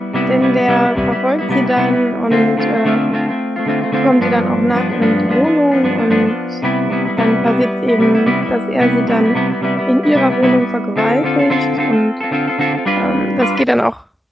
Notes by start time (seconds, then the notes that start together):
Already playing: G3 B3 E4
0.13 C3 G3 B3 E4
0.41 C3 G3 B3 E4
0.56 G3 B3 E4
0.67 C3 G3 B3 E4
0.84 G3 B3 E4
0.95 C3 G3 B3 E4
1.12 G3 B3 E4
1.39 G3 B3 E4
1.49 C3 G3 B3 E4
1.66 G3 B3 E4
1.76 C3 G3 B3 E4
1.93 G3 B3 E4
2.30 D3 A3 C4 F4
2.57 D3 A3 C4 F4
2.74 A3 C4 F4
2.85 D3 A3 C4 F4
3.11 D3 A3 C4 F4
3.28 A3 C4 F4
3.56 A3 C4 F4
3.66 D3 A3 C4 F4
3.82 A3 C4 F4
3.92 D3 A3 C4 F4
4.09 A3 C4 F4
4.20 G2 F3 B3 D4
4.74 G2 F3 B3 D4
4.89 F3 B3 D4
5.00 G2 F3 B3 D4
5.28 G2 F3 B3 D4
5.44 F3 B3 D4
5.71 F3 B3 D4
5.82 G2 F3 B3 D4
5.98 F3 B3 D4
6.09 G2 F3 B3 D4
6.25 F3 B3 D4
6.62 C3 G3 B3 E4
6.90 C3 G3 B3 E4
7.05 B3 E4
7.09 G3
7.17 C3 G3 B3 E4
7.44 C3 G3 B3 E4
7.60 G3 B3 E4
7.88 G3 B3 E4
7.99 C3 G3 B3 E4
8.15 G3 B3 E4
8.26 C3 G3 B3 E4
8.42 G3 B3 E4
8.80 C3 G3 B3 E4
9.07 C3 G3 B3 E4
9.24 G3 B3 E4
9.35 C3 G3 B3 E4
9.50 B3 E4
9.54 G3
9.61 C3 G3 B3 E4
9.77 G3 B3 E4
10.03 G3 B3 E4
10.14 C3 G3 B3 E4
10.30 G3 B3 E4
10.42 C3 G3 B3 E4
10.58 G3 B3 E4
10.96 D3 C4 F4 A4
11.23 D3 C4 F4 A4
11.39 C4 F4 A4
11.50 D3 C4 F4 A4
11.76 D3 C4 F4 A4
11.93 C4 F4 A4
12.20 C4 F4 A4
12.31 D3 C4 F4 A4
12.47 C4 F4 A4
12.58 D3 C4 F4 A4
12.77 C4 F4
12.85 G3 D4 F4 B4
13.39 G3 D4 F4 B4
13.55 D4 F4 B4